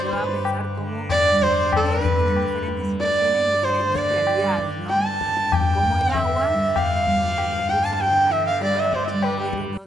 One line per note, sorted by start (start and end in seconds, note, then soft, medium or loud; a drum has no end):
0.00 0.23 G2 medium
0.00 0.77 D3 medium
0.00 1.32 G3 medium
0.00 0.57 C5 medium
0.08 0.16 C5 medium
0.13 0.46 B4 medium
0.13 tabla ke medium
0.23 3.34 G2 medium
0.29 tabla te medium
0.45 tabla na medium
0.77 1.73 D3 medium
0.77 tabla te medium
1.09 1.44 D5 loud
1.09 tabla na medium
1.09 tabla ge medium
1.26 1.85 D5 medium
1.32 2.27 G3 medium
1.42 1.74 C5 loud
1.42 tabla ge medium
1.73 3.89 D3 medium
1.73 1.91 A4 medium
1.73 tabla na loud
1.73 tabla ge medium
1.90 2.02 A#4 medium
1.90 2.81 B4 medium
2.02 2.66 B4 medium
2.02 tabla ge medium
2.27 2.82 G3 medium
2.36 tabla na medium
2.68 tabla te medium
2.82 4.42 G3 medium
3.00 3.65 D5 loud
3.00 tabla te medium
3.16 3.81 D5 medium
3.32 5.46 G2 medium
3.32 tabla te medium
3.63 3.98 C5 medium
3.63 tabla te medium
3.78 4.11 C5 medium
3.78 tabla te medium
3.89 6.02 D3 medium
3.95 4.58 D5 medium
3.95 tabla ke medium
4.10 4.69 D5 medium
4.10 tabla te medium
4.27 tabla na medium
4.42 4.94 G3 medium
4.58 tabla ke medium
4.89 5.07 G5 medium
4.89 tabla te medium
4.94 6.54 G3 medium
5.04 5.68 A5 medium
5.04 5.55 A5 medium
5.04 tabla te medium
5.21 tabla ke medium
5.37 tabla te medium
5.47 7.60 G2 medium
5.52 6.16 G5 loud
5.52 tabla na medium
5.52 tabla ge medium
5.67 6.31 G5 medium
5.83 tabla ge medium
6.02 8.09 D3 medium
6.14 6.78 E5 medium
6.14 tabla tin medium
6.14 tabla ge medium
6.29 6.93 E5 medium
6.45 tabla na medium
6.54 7.06 G3 medium
6.76 7.71 F5 medium
6.76 tabla na medium
6.76 tabla ge medium
6.92 8.03 F5 medium
7.06 8.60 G3 medium
7.06 tabla ge medium
7.38 tabla na medium
7.60 9.66 G2 medium
7.69 7.86 G5 medium
7.69 tabla te medium
7.84 7.94 A5 medium
7.94 8.02 A5 medium
8.00 8.33 G5 loud
8.00 8.15 A5 medium
8.00 tabla te medium
8.10 9.78 D3 medium
8.15 8.46 G5 medium
8.31 8.46 E5 medium
8.31 tabla te medium
8.45 8.77 E5 medium
8.45 8.60 F5 medium
8.60 9.14 G3 medium
8.60 8.81 D5 medium
8.60 tabla te medium
8.77 9.39 D5 medium
8.77 8.96 E5 medium
8.77 tabla te medium
8.93 9.06 C5 medium
8.93 tabla ke medium
9.05 9.25 D5 medium
9.05 9.10 E5 medium
9.05 tabla te medium
9.14 9.78 G3 medium
9.22 9.38 B4 medium
9.22 tabla na medium
9.38 9.52 G4 medium
9.38 9.66 B4 soft
9.53 tabla ke medium
9.67 9.78 G2 medium